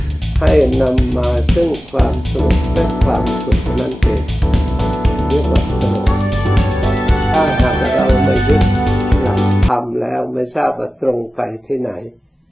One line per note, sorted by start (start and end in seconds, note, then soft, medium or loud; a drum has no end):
0.00 0.15 D2 medium
0.10 closed hi-hat soft
0.22 0.32 A1 medium
0.22 open hi-hat loud
0.36 0.61 D2 medium
0.36 kick medium
0.36 closed hi-hat soft
0.47 kick loud
0.47 snare loud
0.47 closed hi-hat medium
0.61 0.70 B1 medium
0.61 closed hi-hat soft
0.72 0.83 A1 loud
0.72 open hi-hat medium
0.86 closed hi-hat soft
0.98 kick loud
0.98 closed hi-hat medium
1.12 1.44 D2 medium
1.12 closed hi-hat soft
1.23 open hi-hat loud
1.37 closed hi-hat soft
1.49 kick loud
1.49 snare loud
1.49 closed hi-hat medium
1.63 closed hi-hat soft
1.74 open hi-hat medium
1.88 closed hi-hat soft
1.99 2.19 D2 medium
1.99 2.07 F#3 medium
1.99 2.07 B3 medium
1.99 2.07 D4 medium
1.99 2.07 E4 medium
1.99 2.08 A4 medium
1.99 kick loud
1.99 closed hi-hat medium
2.13 closed hi-hat soft
2.25 2.35 A1 medium
2.25 open hi-hat loud
2.38 2.64 D2 medium
2.38 2.73 F#3 medium
2.38 2.73 B3 medium
2.38 2.73 D4 medium
2.38 2.73 E4 medium
2.38 2.74 A4 medium
2.38 closed hi-hat soft
2.51 kick loud
2.51 snare loud
2.51 closed hi-hat medium
2.64 2.73 B1 medium
2.64 closed hi-hat soft
2.75 2.86 A1 loud
2.75 2.98 F#3 medium
2.75 2.99 B3 medium
2.75 2.99 D4 medium
2.75 2.99 E4 medium
2.75 2.99 A4 medium
2.75 open hi-hat medium
2.90 closed hi-hat soft
3.01 3.12 A1 medium
3.01 3.24 F#3 medium
3.01 3.24 B3 medium
3.01 3.24 D4 medium
3.01 3.24 E4 medium
3.01 3.24 A4 loud
3.01 kick loud
3.01 closed hi-hat medium
3.15 3.24 A1 medium
3.15 closed hi-hat soft
3.26 3.34 F#3 medium
3.26 3.34 B3 medium
3.26 3.34 D4 medium
3.26 3.35 E4 medium
3.26 3.35 A4 medium
3.26 open hi-hat loud
3.40 closed hi-hat soft
3.52 kick loud
3.52 snare loud
3.52 closed hi-hat medium
3.65 3.75 B1 medium
3.65 3.72 F#3 medium
3.65 3.72 B3 medium
3.65 3.72 D4 medium
3.65 3.73 E4 medium
3.65 3.73 A4 medium
3.65 closed hi-hat soft
3.78 open hi-hat medium
3.91 closed hi-hat soft
4.03 4.22 D2 medium
4.03 4.10 F#3 medium
4.03 4.11 B3 medium
4.03 4.11 D4 medium
4.03 4.11 E4 medium
4.03 4.11 A4 medium
4.03 kick loud
4.03 closed hi-hat medium
4.17 closed hi-hat soft
4.28 4.39 A1 medium
4.28 open hi-hat loud
4.42 4.68 D2 medium
4.42 4.76 F#3 medium
4.42 4.76 B3 medium
4.42 4.77 D4 medium
4.42 4.77 E4 medium
4.42 4.77 A4 medium
4.42 kick medium
4.42 closed hi-hat soft
4.54 kick loud
4.54 snare loud
4.54 closed hi-hat medium
4.68 4.76 B1 medium
4.68 closed hi-hat soft
4.78 4.90 A1 medium
4.78 5.02 F#3 medium
4.78 5.02 B3 medium
4.78 5.02 D4 medium
4.78 5.02 E4 medium
4.78 5.02 A4 medium
4.78 open hi-hat medium
4.93 closed hi-hat soft
5.04 5.27 F#3 medium
5.04 5.27 B3 medium
5.04 5.27 D4 medium
5.04 5.28 E4 medium
5.04 5.28 A4 loud
5.04 kick loud
5.04 closed hi-hat medium
5.19 5.51 D2 medium
5.19 closed hi-hat soft
5.30 open hi-hat loud
5.44 5.66 F#3 medium
5.44 5.66 B3 medium
5.44 5.66 D4 medium
5.44 5.66 E4 medium
5.44 5.66 A4 medium
5.44 closed hi-hat soft
5.56 kick loud
5.56 snare loud
5.56 closed hi-hat medium
5.69 5.78 B1 medium
5.69 6.03 G3 medium
5.69 6.04 B3 medium
5.69 6.04 D4 medium
5.69 6.04 F#4 medium
5.69 6.04 A4 medium
5.69 closed hi-hat soft
5.81 5.91 G2 medium
5.81 open hi-hat medium
5.95 closed hi-hat soft
6.06 6.26 G2 medium
6.06 6.14 G3 medium
6.06 6.14 B3 medium
6.06 9.69 B3 medium
6.06 6.14 D4 medium
6.06 6.14 F#4 medium
6.06 9.69 A4 medium
6.06 6.14 A4 medium
6.06 6.57 D5 medium
6.06 9.69 A5 medium
6.06 kick loud
6.06 closed hi-hat medium
6.21 closed hi-hat soft
6.32 6.42 G1 medium
6.32 open hi-hat loud
6.32 low conga medium
6.45 6.71 G2 medium
6.45 6.80 G3 medium
6.45 6.80 B3 medium
6.45 6.80 D4 medium
6.45 6.80 F#4 medium
6.45 6.80 A4 medium
6.45 closed hi-hat soft
6.45 high conga medium
6.57 6.84 C#5 medium
6.57 kick loud
6.57 snare loud
6.57 closed hi-hat medium
6.71 6.80 D2 medium
6.71 closed hi-hat soft
6.82 6.93 G1 medium
6.82 7.05 G3 medium
6.82 7.05 B3 medium
6.82 7.06 D4 medium
6.82 7.06 F#4 medium
6.82 7.06 A4 medium
6.82 7.09 E5 loud
6.82 open hi-hat medium
6.97 closed hi-hat soft
7.08 7.19 D2 medium
7.08 7.31 G3 medium
7.08 7.31 B3 medium
7.08 7.31 D4 medium
7.08 7.31 F#4 medium
7.08 7.31 A4 loud
7.08 7.35 F#5 loud
7.08 kick loud
7.08 closed hi-hat medium
7.22 7.31 G1 medium
7.22 closed hi-hat soft
7.33 7.41 G3 medium
7.33 7.41 B3 medium
7.33 7.41 D4 medium
7.33 7.42 F#4 medium
7.33 7.42 A4 medium
7.33 7.86 G5 loud
7.33 open hi-hat loud
7.47 closed hi-hat soft
7.47 low conga medium
7.60 kick loud
7.60 snare loud
7.60 closed hi-hat medium
7.72 7.82 D2 medium
7.72 7.79 G3 medium
7.72 7.79 B3 medium
7.72 7.79 D4 medium
7.72 7.79 F#4 medium
7.72 7.80 A4 medium
7.72 closed hi-hat soft
7.84 8.09 E5 loud
7.84 open hi-hat medium
7.99 closed hi-hat soft
7.99 high conga medium
8.09 8.29 G2 medium
8.09 8.17 G3 medium
8.09 8.17 B3 medium
8.09 8.18 D4 medium
8.09 8.18 F#4 medium
8.09 8.18 A4 medium
8.09 9.07 F#5 loud
8.09 kick loud
8.09 closed hi-hat medium
8.23 closed hi-hat soft
8.23 low conga medium
8.35 8.46 G1 medium
8.35 open hi-hat loud
8.35 low conga medium
8.49 8.75 G2 medium
8.49 8.83 G3 medium
8.49 8.83 B3 medium
8.49 8.83 D4 medium
8.49 8.84 F#4 medium
8.49 8.84 A4 medium
8.49 kick medium
8.49 closed hi-hat soft
8.49 high conga medium
8.61 kick loud
8.61 snare loud
8.61 closed hi-hat medium
8.75 8.83 D2 medium
8.75 closed hi-hat soft
8.86 8.96 G1 medium
8.86 9.09 G3 medium
8.86 9.09 B3 medium
8.86 9.09 D4 medium
8.86 9.09 F#4 medium
8.86 9.09 A4 medium
8.86 open hi-hat medium
9.00 closed hi-hat soft
9.11 9.34 G3 medium
9.11 9.34 B3 medium
9.11 9.34 D4 medium
9.11 9.34 F#4 medium
9.11 9.35 A4 loud
9.11 kick loud
9.11 closed hi-hat medium
9.26 9.58 G2 medium
9.26 closed hi-hat soft
9.37 9.44 G3 medium
9.37 9.44 B3 medium
9.37 9.45 D4 medium
9.37 9.45 F#4 medium
9.37 9.45 A4 medium
9.37 open hi-hat loud
9.51 closed hi-hat soft
9.63 kick loud
9.63 snare loud
9.63 closed hi-hat medium